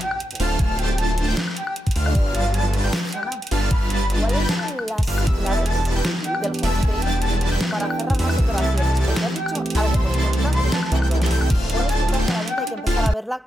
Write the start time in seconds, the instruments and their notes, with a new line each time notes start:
Already playing: impact
0.01 soft synth lead G5, closed hi-hat
0.11 high woodblock
0.20 closed hi-hat
0.31 closed hi-hat
0.35 closed hi-hat
0.40 detuned saw bass D1, supersaw synth A3 D4 F4 C5 F5, soft synth lead A5, digital synth lead F6, open hi-hat
0.59 detuned saw bass D1, supersaw synth A3 D4 F4 C5 F5, soft synth lead A5, digital synth lead F6, kick, closed hi-hat
0.79 detuned saw bass D1, supersaw synth A3 D4 F4 C5 A5, soft synth lead G5, digital synth lead A6, closed hi-hat
0.98 soft synth lead A5, closed hi-hat
1.09 soft synth lead A5
1.18 closed hi-hat
1.28 detuned saw bass D1, supersaw synth A3 D4 F4 C5 G5, digital synth lead G6
1.37 snare, closed hi-hat
1.48 high woodblock
1.57 soft synth lead G5, closed hi-hat
1.67 soft synth lead G5, high woodblock
1.76 closed hi-hat
1.87 kick, closed hi-hat
1.91 closed hi-hat
1.95 detuned saw bass D2, supersaw synth A3 D4 F4 C5 F5, digital synth lead F6, open hi-hat
2.06 high woodblock
2.15 detuned saw bass G1, digital synth lead F6, kick, closed hi-hat
2.34 detuned saw bass G1, supersaw synth G3 D4 F4 B4 A5, soft synth lead F5, digital synth lead A6, closed hi-hat
2.54 soft synth lead A5, closed hi-hat
2.74 closed hi-hat
2.84 detuned saw bass G1, supersaw synth G3 D4 F4 B4 G5, digital synth lead G6
2.93 snare, closed hi-hat
3.12 soft synth lead G5, closed hi-hat
3.23 high woodblock
3.32 closed hi-hat
3.42 closed hi-hat
3.47 closed hi-hat
3.51 detuned saw bass G1, supersaw synth G3 D4 F4 B4 F5, soft synth lead A5, digital synth lead F6, open hi-hat
3.71 detuned saw bass G1, supersaw synth G3 D4 B4, soft synth lead B5, digital synth lead F6, kick, closed hi-hat
3.82 soft synth lead B5
3.90 detuned saw bass G1, supersaw synth G3 D4 F4 B4 A5, soft synth lead B5, digital synth lead A6, closed hi-hat
4.01 soft synth lead B5
4.10 closed hi-hat
4.29 soft synth lead B5, closed hi-hat
4.39 detuned saw bass G1, supersaw synth G3 D4 F4 B4 G5, digital synth lead G6
4.49 soft synth lead A5, snare, closed hi-hat
4.59 soft synth lead A5, high woodblock
4.68 closed hi-hat
4.79 high woodblock
4.88 closed hi-hat
4.98 kick, closed hi-hat
5.03 closed hi-hat
5.07 detuned saw bass G1, supersaw synth G3 D4 F4 B4 F5, digital synth lead F6, open hi-hat
5.18 high woodblock
5.25 detuned saw bass E1, tine electric piano E3 B3 D4, supersaw synth G3 D4 E4 B4 E5, digital synth lead E6, kick, closed hi-hat
5.29 tine electric piano G4
5.46 detuned saw bass E1, supersaw synth G3 D4 E4 B4 A5, soft synth lead E5, digital synth lead A6, closed hi-hat
5.66 soft synth lead A5, closed hi-hat
5.85 closed hi-hat
5.96 detuned saw bass E1, supersaw synth G3 D4 E4 B4 G5, digital synth lead G6
6.05 snare, closed hi-hat
6.24 soft synth lead G5, closed hi-hat
6.35 high woodblock
6.43 tine electric piano E3 B3 D4 G4, closed hi-hat
6.54 closed hi-hat
6.59 closed hi-hat
6.63 detuned saw bass E1, supersaw synth G3 D4 E4 B4 E5, soft synth lead A5, digital synth lead E6, open hi-hat
6.81 detuned saw bass E1, tine electric piano E3 B3 D4 B4, supersaw synth G3 D4 E4 B4 E5, soft synth lead A5, digital synth lead E6, kick, closed hi-hat
7.02 detuned saw bass E1, supersaw synth G3 D4 E4 B4 A5, soft synth lead G5, digital synth lead A6, closed hi-hat
7.22 soft synth lead A5, closed hi-hat
7.32 soft synth lead A5
7.41 closed hi-hat
7.51 detuned saw bass E1, supersaw synth G3 D4 E4 B4 G5, digital synth lead G6
7.61 snare, closed hi-hat
7.71 high woodblock
7.78 tine electric piano E3 B3 D4 A4, soft synth lead G5, closed hi-hat
7.90 soft synth lead G5, high woodblock
8.00 closed hi-hat
8.10 kick, closed hi-hat
8.15 closed hi-hat
8.19 detuned saw bass E2, supersaw synth G3 D4 E4 B4 E5, digital synth lead E6, open hi-hat
8.29 high woodblock
8.37 detuned saw bass C2, tine electric piano E3 A3 C4 G4, supersaw synth G3 C4 E4 A4 E5, digital synth lead E6, kick, closed hi-hat
8.58 detuned saw bass C2, supersaw synth G3 C4 E4 A4 A5, soft synth lead E5, digital synth lead A6, closed hi-hat
8.77 soft synth lead A5, closed hi-hat
8.97 closed hi-hat
9.07 detuned saw bass C2, supersaw synth G3 C4 E4 A4 G5, digital synth lead G6
9.16 snare, closed hi-hat
9.36 soft synth lead G5, closed hi-hat
9.46 high woodblock
9.54 tine electric piano E3 A3 C4 G4, closed hi-hat
9.66 closed hi-hat
9.70 closed hi-hat
9.75 detuned saw bass C2, supersaw synth G3 C4 E4 A4 E5, soft synth lead A5, digital synth lead E6, open hi-hat
9.92 detuned saw bass C2, tine electric piano E3 A3 C4, supersaw synth G3 C4 E4 A4 E5, soft synth lead C6, digital synth lead E6, kick, closed hi-hat
9.96 tine electric piano C5
10.05 soft synth lead C6
10.14 detuned saw bass C2, supersaw synth G3 C4 E4 A4 A5, soft synth lead C6, digital synth lead A6, closed hi-hat
10.24 soft synth lead C6
10.33 closed hi-hat
10.53 soft synth lead C6, closed hi-hat
10.63 detuned saw bass C2, supersaw synth G3 C4 E4 A4 G5, digital synth lead G6
10.72 soft synth lead A5, snare, closed hi-hat
10.83 soft synth lead A5, high woodblock
10.90 detuned saw bass C2, tine electric piano E3 A3 C4, supersaw synth G3 C4 E4 A4 G5, digital synth lead G6, closed hi-hat
10.94 tine electric piano A4
11.02 high woodblock
11.11 closed hi-hat
11.22 snare, closed hi-hat
11.26 closed hi-hat
11.31 detuned saw bass C2, supersaw synth G3 C4 E4 A4 G5, digital synth lead G6, open hi-hat
11.41 detuned saw bass C2, supersaw synth G3 C4 E4 A4 G5, digital synth lead G6, high woodblock
11.50 detuned saw bass D1, supersaw synth A3 D4, synth arpeggio sound C4, digital synth lead F6, kick, closed hi-hat, crash
11.60 synth arpeggio sound D4
11.70 detuned saw bass D1, supersaw synth A3 D4 F4 C5 A5, synth arpeggio sound D4, soft synth lead F5, digital synth lead A6, closed hi-hat
11.80 synth arpeggio sound C4
11.89 synth arpeggio sound D4, soft synth lead A5, closed hi-hat
11.99 synth arpeggio sound D4
12.08 synth arpeggio sound F4, closed hi-hat
12.14 closed hi-hat
12.19 detuned saw bass D1, supersaw synth A3 D4 F4 C5 G5, synth arpeggio sound A4, digital synth lead G6
12.28 synth arpeggio sound C4, snare, closed hi-hat
12.38 synth arpeggio sound D4
12.47 synth arpeggio sound D4, soft synth lead G5, closed hi-hat
12.58 synth arpeggio sound C4, high woodblock
12.67 synth arpeggio sound D4, closed hi-hat
12.77 synth arpeggio sound D4
12.87 detuned saw bass D1, supersaw synth A3 D4 F4 C5 F5, synth arpeggio sound F4, soft synth lead A5, digital synth lead F6, open hi-hat
12.97 synth arpeggio sound A4
13.06 detuned saw bass D1, synth arpeggio sound C4, supersaw synth D4, soft synth lead A5, digital synth lead F6, kick, closed hi-hat